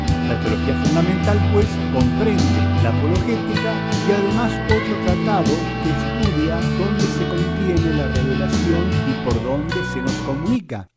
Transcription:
Already playing: clean electric guitar D4 G4
0.07 picked electric bass E2, overdriven electric guitar D3 E3, clean electric guitar B3, tonewheel organ B4 E5 G5 D6, kick, closed hi-hat
0.12 overdriven electric guitar B3 E4
0.28 clean electric guitar B3
0.46 picked electric bass E2, clean electric guitar G4, closed hi-hat
0.67 clean electric guitar B3
0.85 picked electric bass E2, clean electric guitar D4, snare, closed hi-hat, tambourine
1.05 clean electric guitar G4
1.23 picked electric bass F#2, clean electric guitar B3, closed hi-hat
1.44 clean electric guitar D4
1.60 picked electric bass E2, overdriven electric guitar D3 E3, clean electric guitar B3, kick, closed hi-hat
1.65 overdriven electric guitar B3 E4
1.81 clean electric guitar B3
2.00 picked electric bass E2, clean electric guitar G4, kick, closed hi-hat
2.21 clean electric guitar B3
2.38 picked electric bass F#2, clean electric guitar D4, snare, closed hi-hat, tambourine
2.58 clean electric guitar G4
2.77 picked electric bass G1, clean electric guitar B3, closed hi-hat
2.97 clean electric guitar D4
3.14 picked electric bass A1, overdriven electric guitar A2 A3 C#4, clean electric guitar E3, tonewheel organ A4 E5 C#6, kick, closed hi-hat
3.19 overdriven electric guitar E4 G4
3.35 clean electric guitar A3
3.54 picked electric bass A1, clean electric guitar G4 B4, closed hi-hat
3.74 clean electric guitar A3
3.92 picked electric bass A1, clean electric guitar C#4, snare, closed hi-hat, tambourine
4.12 clean electric guitar G4
4.30 picked electric bass B1, clean electric guitar A3, closed hi-hat
4.51 clean electric guitar C#4
4.69 picked electric bass A1, overdriven electric guitar A2 A3 C#4 E4 G4, clean electric guitar E3 C#5, kick, closed hi-hat
4.90 clean electric guitar A3
5.08 picked electric bass A1, clean electric guitar G4, kick, closed hi-hat
5.29 clean electric guitar A3
5.45 picked electric bass B1, clean electric guitar C#4, snare, closed hi-hat, tambourine
5.67 clean electric guitar G4
5.84 picked electric bass C#2, clean electric guitar A3, overdriven electric guitar E4 G4, closed hi-hat
5.89 overdriven electric guitar C#4
6.05 clean electric guitar C#4
6.23 picked electric bass D2, overdriven electric guitar D3, clean electric guitar A3 D5, tonewheel organ F#5 C#6, kick, closed hi-hat
6.27 overdriven electric guitar F#4 A4
6.45 clean electric guitar A3
6.61 picked electric bass D2, clean electric guitar F#4, closed hi-hat
6.82 clean electric guitar A3
6.99 picked electric bass D2, snare, closed hi-hat, tambourine
7.21 clean electric guitar F#4
7.37 picked electric bass E2, clean electric guitar A3, closed hi-hat
7.77 picked electric bass D2, overdriven electric guitar D3 F#4 A4, clean electric guitar A3, kick, closed hi-hat
7.97 clean electric guitar A3
8.15 picked electric bass D2, clean electric guitar F#4, kick, closed hi-hat
8.35 clean electric guitar A3
8.52 picked electric bass E2, clean electric guitar C#4, snare, closed hi-hat, tambourine
8.74 clean electric guitar F#4
8.92 picked electric bass A1, clean electric guitar A3, overdriven electric guitar C#4 F#4 A4, closed hi-hat
9.12 clean electric guitar C#4
9.30 picked electric bass B1, clean electric guitar F#3 D4, tonewheel organ B4 C#5 F#5 C#6, kick, closed hi-hat
9.69 picked electric bass B1, clean electric guitar C#4 B4, closed hi-hat
10.07 picked electric bass B1, clean electric guitar D4, snare, closed hi-hat
10.46 picked electric bass B1, clean electric guitar F#3, closed hi-hat

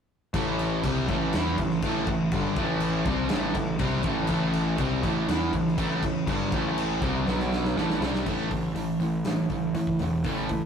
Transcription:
0.34 picked electric bass A1, overdriven electric guitar A2 E3 A3, kick, crash
0.59 crash
0.83 picked electric bass C2, overdriven electric guitar C3 G3 C4, kick, crash
1.08 picked electric bass A1, overdriven electric guitar A2 E3 A3, kick, crash
1.33 picked electric bass E2, overdriven electric guitar E3 B3 E4, snare, crash
1.58 picked electric bass A1, overdriven electric guitar A2 E3, kick, crash
1.71 snare
1.82 picked electric bass A1, overdriven electric guitar A2 E3 A3, kick, crash
2.07 picked electric bass A1, overdriven electric guitar A2 E3, kick, crash
2.32 picked electric bass G1, overdriven electric guitar G2 D3 G3, kick, crash
2.56 picked electric bass A1, overdriven electric guitar A2 E3 A3, kick, crash
2.80 crash
3.05 picked electric bass C2, overdriven electric guitar C3 G3 C4, kick, crash
3.29 picked electric bass A1, overdriven electric guitar A2 E3 A3, snare, crash
3.54 picked electric bass A1, overdriven electric guitar A2 E3, kick, crash
3.79 picked electric bass C2, overdriven electric guitar C3 G3 C4, kick, crash
4.03 picked electric bass A1, overdriven electric guitar A2 E3 A3, kick, crash
4.27 picked electric bass A1, overdriven electric guitar A2 E3 A3, kick, crash
4.53 crash
4.78 picked electric bass C2, overdriven electric guitar C3 G3 C4, kick, crash
5.03 picked electric bass A1, overdriven electric guitar A2 E3 A3, kick, crash
5.28 picked electric bass E2, overdriven electric guitar E3 B3 E4, snare, crash
5.53 picked electric bass A1, overdriven electric guitar A2 E3, kick, crash
5.67 snare
5.77 picked electric bass A1, overdriven electric guitar A2 E3 A3, kick, crash
6.03 picked electric bass A1, overdriven electric guitar A2 E3, kick, crash
6.26 picked electric bass G1, overdriven electric guitar G2 D3 G3, kick, crash
6.52 picked electric bass A1, overdriven electric guitar A2 E3 A3, kick, crash
6.78 crash
7.02 picked electric bass C2, overdriven electric guitar C3 G3 C4, kick, crash
7.26 picked electric bass B1, overdriven electric guitar B2 F#3 B3, snare
7.40 snare
7.53 snare
7.65 snare
7.76 picked electric bass A1, overdriven electric guitar A2 E3 A3, snare
7.90 snare
8.01 picked electric bass C2, overdriven electric guitar C3 G3 C4, snare
8.15 snare
8.26 picked electric bass A1, overdriven electric guitar A2 E3 A3, kick, crash
8.51 picked electric bass A1, overdriven electric guitar A2 E3, kick, open hi-hat
8.74 picked electric bass A1, overdriven electric guitar A2 E3, open hi-hat
9.00 picked electric bass A1, overdriven electric guitar A2 E3, open hi-hat
9.25 picked electric bass A1, overdriven electric guitar A2 E3, snare, open hi-hat
9.50 picked electric bass A1, overdriven electric guitar A2 E3, kick, open hi-hat
9.74 picked electric bass A2, overdriven electric guitar A2 E3, open hi-hat
9.87 kick
9.99 picked electric bass E1, overdriven electric guitar A2 E3, snare, open hi-hat
10.24 picked electric bass A1, overdriven electric guitar A2 E3 A3, kick, open hi-hat
10.49 overdriven electric guitar A2 E3, picked electric bass A2, kick, open hi-hat

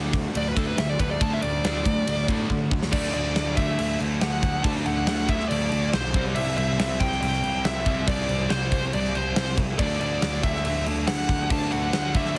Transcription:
Already playing: picked electric bass D2, overdriven electric guitar D3 A3 D4
0.13 overdriven electric guitar D3 A3, kick, ride
0.34 picked electric bass D2, overdriven electric guitar D3 A3, lead electric guitar D5, ride
0.48 lead electric guitar B4
0.56 picked electric bass D2, overdriven electric guitar D3 A3 D4, lead electric guitar A4, kick, ride
0.67 lead electric guitar B4
0.77 picked electric bass D2, overdriven electric guitar D3 A3, lead electric guitar E5, snare, ride
0.89 lead electric guitar D5
0.99 picked electric bass D2, overdriven electric guitar D3 A3 D4, lead electric guitar B4, kick, ride
1.11 lead electric guitar D5
1.20 picked electric bass D2, overdriven electric guitar D3 A3 D4, lead electric guitar A5, kick, ride
1.34 lead electric guitar E5
1.42 picked electric bass D2, overdriven electric guitar D3 A3, lead electric guitar D5, ride
1.64 picked electric bass D2, overdriven electric guitar D3 A3 D4, snare, ride
1.85 picked electric bass D2, overdriven electric guitar D3 A3, kick, ride
2.07 picked electric bass D2, overdriven electric guitar D3 A3, ride
2.28 picked electric bass A2, overdriven electric guitar D3 A3 D4, kick, ride
2.50 overdriven electric guitar D3 A3, picked electric bass D3, kick
2.70 picked electric bass D2, overdriven electric guitar D3 A3, kick
2.83 snare
2.92 picked electric bass D2, overdriven electric guitar D3 A3 D4, lead electric guitar D5, kick, crash
3.14 picked electric bass D2, lead electric guitar D5, crash
3.36 picked electric bass D2, snare, crash
3.56 picked electric bass D2, overdriven electric guitar D3 A3 D4, lead electric guitar E5, kick, crash
3.79 picked electric bass D2, crash
4.00 picked electric bass D2, crash
4.21 picked electric bass D2, lead electric guitar F#5, snare, crash
4.43 picked electric bass D2, kick, crash
4.63 picked electric bass D2, overdriven electric guitar D3 A3 D4, lead electric guitar A5, kick, crash
4.86 picked electric bass D2, lead electric guitar F#5, crash
5.07 picked electric bass D2, snare, crash
5.28 overdriven electric guitar D3 A3 D4, lead electric guitar E5, kick, crash
5.40 snare
5.48 picked electric bass D2, lead electric guitar D5, crash
5.72 picked electric bass D2, crash
5.93 picked electric bass B1, lead electric guitar C5, snare, crash
6.14 picked electric bass C2, overdriven electric guitar C3 G3 C4, kick, crash
6.35 picked electric bass C2, lead electric guitar E5, crash
6.57 picked electric bass C2, lead electric guitar E5, crash
6.78 picked electric bass C2, overdriven electric guitar C3 G3 C4, snare, crash
7.00 picked electric bass C2, lead electric guitar G5, kick, crash
7.12 snare
7.21 picked electric bass C2, lead electric guitar G5, crash
7.33 snare
7.44 picked electric bass C2, crash
7.65 picked electric bass C2, lead electric guitar E5, snare, crash
7.86 picked electric bass C2, overdriven electric guitar C3 G3 C4, kick, crash
8.08 picked electric bass C2, lead electric guitar D5, kick, crash
8.29 picked electric bass C2, crash
8.50 picked electric bass C2, overdriven electric guitar C3 G3 C4, lead electric guitar C5, snare, crash
8.72 kick, crash
8.93 picked electric bass C2, lead electric guitar D5, crash
9.05 snare
9.15 picked electric bass C2, lead electric guitar C5, crash
9.36 picked electric bass C2, snare, crash
9.58 picked electric bass C2, kick, crash
9.79 picked electric bass D2, overdriven electric guitar D3 A3 D4, lead electric guitar D5, kick, crash
10.00 picked electric bass D2, lead electric guitar D5, crash
10.22 picked electric bass D2, snare, crash
10.43 picked electric bass D2, overdriven electric guitar D3 A3 D4, lead electric guitar E5, kick, crash
10.55 snare
10.65 picked electric bass D2, crash
10.86 picked electric bass D2, crash
11.07 picked electric bass D2, lead electric guitar F#5, snare, crash
11.29 picked electric bass D2, kick, crash
11.50 picked electric bass D2, overdriven electric guitar D3 A3 D4, lead electric guitar A5, kick, crash
11.72 picked electric bass D2, lead electric guitar F#5, crash
11.93 picked electric bass D2, snare, crash
12.14 overdriven electric guitar D3 A3 D4, lead electric guitar E5, kick, crash
12.25 snare

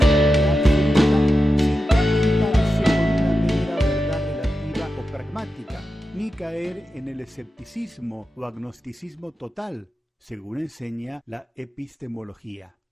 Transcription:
0.00 picked electric bass D2, steel-string acoustic guitar D3 A3 D4 F#4 A4, electric slide guitar D5, kick, ride
0.34 ride
0.63 picked electric bass D2, steel-string acoustic guitar A3 D4 F#4 A4, kick, ride
0.95 picked electric bass D2, steel-string acoustic guitar D3 A3 D4 F#4 A4, electric slide guitar A4, snare, ride
1.28 ride
1.58 steel-string acoustic guitar D4 F#4 A4, ride
1.89 picked electric bass A1, steel-string acoustic guitar A2 E3 A3 C#4 F#4 A4, electric slide guitar F#5, kick, crash
2.23 ride
2.54 picked electric bass A1, steel-string acoustic guitar A3 C#4 F#4 A4, kick, ride
2.59 electric slide guitar E5
2.84 picked electric bass A1, steel-string acoustic guitar A2 E3 A3 C#4 F#4 A4, electric slide guitar E5, snare, ride
3.18 ride
3.49 steel-string acoustic guitar A3 C#4 F#4 A4, ride
3.77 picked electric bass G1, steel-string acoustic guitar G3 D4, electric slide guitar D5, kick, ride
3.82 steel-string acoustic guitar G4 A4
4.12 ride
4.43 picked electric bass G1, steel-string acoustic guitar G3 D4 G4 A4, kick, ride
4.74 picked electric bass G1, steel-string acoustic guitar G3 D4 G4 A4, electric slide guitar A4, snare, ride
5.08 ride
5.38 steel-string acoustic guitar D4 G4 A4, ride
5.68 picked electric bass A1, steel-string acoustic guitar A2 F#3 A3 C#4 A4, electric slide guitar F#5, kick, crash
5.72 steel-string acoustic guitar E4
6.02 ride
6.33 picked electric bass A1, steel-string acoustic guitar A3 C#4 E4 A4, kick, ride
6.64 picked electric bass A1, steel-string acoustic guitar A2 F#3 A3 C#4 E4 A4, electric slide guitar E5, snare, ride
6.96 ride
7.28 steel-string acoustic guitar A3 C#4 E4 A4, ride
7.57 picked electric bass D2, steel-string acoustic guitar D3 A3 D4 F#4 A4, electric slide guitar D5, kick, ride
7.90 ride
8.22 picked electric bass D2, steel-string acoustic guitar A3 D4 F#4 A4, kick, ride
8.53 picked electric bass D2, steel-string acoustic guitar D3 A3 D4 F#4 A4, high tom
8.86 mid tom
9.02 mid tom
9.16 steel-string acoustic guitar D4 F#4 A4, floor tom
9.35 snare

